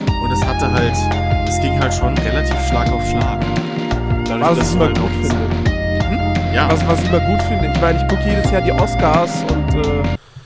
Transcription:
0.07 fingered electric bass F1, tine electric piano G#3 D#4 G4, analog synth pad F4 D#5 F5, electric slide guitar A#5, kick, closed hi-hat, darbuka tek
0.42 electric slide guitar G#5, kick, closed hi-hat, darbuka tek
0.60 tine electric piano G#3 D#4 G#4, darbuka tek
0.76 snare, closed hi-hat, darbuka tek
1.11 electric slide guitar F5, closed hi-hat, darbuka tek
1.30 kick, darbuka tek
1.46 closed hi-hat, darbuka tek
1.81 closed hi-hat, darbuka tek
2.01 fingered electric bass C2, darbuka tek
2.16 electric slide guitar D#5, snare, closed hi-hat, darbuka tek
2.51 electric slide guitar F5, closed hi-hat, darbuka tek
2.70 snare, darbuka tek
2.86 fingered electric bass G1, tine electric piano A#3 D4 F4, analog synth pad G4 F5 A#5, kick, closed hi-hat, darbuka tek
3.21 kick, closed hi-hat, darbuka tek
3.39 tine electric piano A#3 D4, snare, darbuka tek
3.43 tine electric piano F4
3.56 snare, closed hi-hat, darbuka tek
3.76 snare
3.91 fingered electric bass A#1, closed hi-hat, darbuka tek
4.10 kick, darbuka tek
4.26 closed hi-hat, darbuka tek
4.46 snare
4.59 fingered electric bass F1, tine electric piano A#3 D4 F4, closed hi-hat, darbuka tek
4.80 darbuka tek
4.95 snare, closed hi-hat, darbuka tek
5.30 snare, closed hi-hat, darbuka tek
5.50 snare, darbuka tek
5.65 fingered electric bass F1, tine electric piano G#3 D#4 G4, analog synth pad F4 D#5 F5, electric slide guitar D#5, kick, closed hi-hat, darbuka tek
6.00 electric slide guitar F5, kick, closed hi-hat, darbuka tek
6.19 tine electric piano G#3 D#4, darbuka tek
6.23 tine electric piano G#4
6.35 snare, closed hi-hat, darbuka tek
6.70 snare, closed hi-hat, darbuka tek
6.80 snare, closed hi-hat
6.90 snare, closed hi-hat, darbuka tek
6.97 snare, closed hi-hat
7.05 electric slide guitar F5, closed hi-hat, darbuka tek
7.39 closed hi-hat, darbuka tek
7.59 fingered electric bass C2, darbuka tek
7.75 snare, closed hi-hat, darbuka tek
8.09 electric slide guitar D#5, closed hi-hat, darbuka tek
8.28 snare, darbuka tek
8.44 fingered electric bass A#1, analog synth pad G#3 D5 A#5, tine electric piano C4 D4 G4, electric slide guitar F5, kick, closed hi-hat, darbuka tek
8.78 kick, closed hi-hat, darbuka tek
8.98 tine electric piano C4 D4, snare, darbuka tek
9.02 tine electric piano G#4
9.14 snare, closed hi-hat, darbuka tek
9.34 snare
9.49 fingered electric bass D2, closed hi-hat, darbuka tek
9.68 kick, darbuka tek
9.84 fingered electric bass F1, closed hi-hat, darbuka tek
10.04 snare

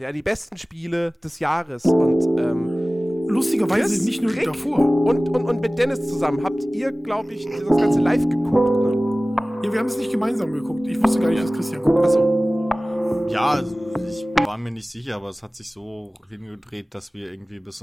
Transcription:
1.84 fm electric piano F3 C4 E4 G4
1.89 fm electric piano A4
4.76 fm electric piano E3 C4 D4 G4
4.80 fm electric piano G#4
7.69 fm electric piano E3 B3 D4 F4 G#4
8.51 fm electric piano A2 A3 C4 G4
8.56 fm electric piano B4
9.38 finger snap
11.03 fm electric piano A2 A3 C4 G4 B4, finger snap
11.85 fm electric piano D3 A3 E4 F4, kick
11.89 fm electric piano B4
11.96 fm electric piano C5
12.71 finger snap
13.11 kick
13.53 kick
13.95 kick
14.36 fm electric piano B2 E3 D4 C5 G#5, finger snap

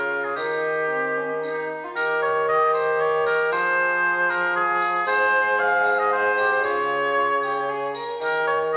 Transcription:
Already playing: bassoon C#3, violin F4, oboe A#4
0.24 oboe G#4
0.36 bassoon D#3, violin D#4, oboe G4, tambourine
0.90 violin C4
1.17 violin C#4
1.43 violin D#4, tambourine
1.84 violin F4
1.96 bassoon D#3, violin G4, oboe A#4, tambourine
2.22 oboe C#5
2.49 violin G4, oboe D#5
2.74 oboe C5, tambourine
3.00 oboe C#5
3.26 oboe A#4, tambourine
3.52 bassoon F3, violin G#4, oboe C5, tambourine
4.30 oboe A#4, tambourine
4.55 violin G#4, oboe G#4
4.82 tambourine
5.06 bassoon G#2, violin G#4, oboe C5, tambourine
5.60 oboe F5
5.86 tambourine
5.99 oboe D#5
6.11 violin G#4, oboe C5
6.38 violin G4, tambourine
6.63 bassoon C#3, violin F4, oboe C#5, tambourine
7.16 violin F4
7.43 violin G4, tambourine
7.69 violin G#4
7.95 violin A#4, tambourine
8.20 bassoon D#3, violin G4, oboe A#4, tambourine
8.47 oboe C#5
8.73 oboe D#5

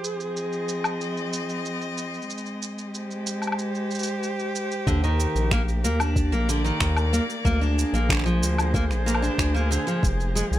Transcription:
Already playing: string quartet F3 G#4 C5
0.04 shaker
0.12 string quartet C4
0.20 shaker
0.35 string quartet D#5, shaker
0.53 shaker
0.69 shaker
0.84 low woodblock, shaker
1.01 shaker
1.17 shaker
1.33 shaker
1.49 shaker
1.65 shaker
1.81 shaker
1.98 shaker
2.14 shaker
2.22 shaker
2.30 string quartet G#3, shaker
2.38 shaker
2.46 shaker
2.62 shaker
2.78 shaker
2.87 string quartet G4
2.94 string quartet C5, shaker
3.11 shaker
3.27 shaker
3.42 low woodblock, shaker
3.47 low woodblock
3.52 low woodblock
3.59 shaker
3.75 shaker
3.91 shaker
3.95 shaker
3.99 shaker
4.03 shaker
4.23 shaker
4.39 shaker
4.55 shaker
4.72 shaker
4.87 analog synth bass D#2, steel-string acoustic guitar D3, kick, shaker
4.97 string quartet A#3
5.04 steel-string acoustic guitar D#3, shaker
5.20 shaker
5.35 analog synth bass A#1, shaker
5.51 steel-string acoustic guitar A#3, finger snap, kick, shaker
5.69 shaker
5.84 analog synth bass D#2, steel-string acoustic guitar A#3, shaker
6.00 steel-string acoustic guitar D4, string quartet D5, low woodblock, shaker
6.16 kick, shaker
6.32 analog synth bass A#1, steel-string acoustic guitar A#3, shaker
6.49 steel-string acoustic guitar D3, shaker
6.64 steel-string acoustic guitar D#3, shaker
6.80 analog synth bass D#2, finger snap, kick, shaker
6.97 low woodblock, shaker
7.13 steel-string acoustic guitar A#3, shaker
7.30 shaker
7.45 analog synth bass D2, string quartet D3, steel-string acoustic guitar A#3, kick, shaker
7.61 steel-string acoustic guitar D4, string quartet G#4, shaker
7.79 shaker
7.93 analog synth bass A#1, steel-string acoustic guitar A#3, string quartet C5, shaker
8.09 steel-string acoustic guitar D3, finger snap, kick, shaker
8.12 finger snap
8.15 finger snap
8.17 finger snap
8.19 finger snap
8.21 finger snap
8.24 steel-string acoustic guitar F3, finger snap, shaker
8.42 analog synth bass D2, shaker
8.58 low woodblock, shaker
8.74 steel-string acoustic guitar A#3, kick, shaker
8.90 analog synth bass A#1, finger snap, shaker
9.06 steel-string acoustic guitar A#3, shaker
9.15 low woodblock
9.22 steel-string acoustic guitar D4, shaker
9.38 analog synth bass D2, finger snap, kick, shaker
9.54 steel-string acoustic guitar A#3, shaker
9.71 steel-string acoustic guitar D3, shaker
9.87 steel-string acoustic guitar F3, shaker
10.03 analog synth bass F1, string quartet F3, kick, shaker
10.21 shaker
10.35 steel-string acoustic guitar G#3, shaker
10.51 analog synth bass C2, string quartet C4, shaker

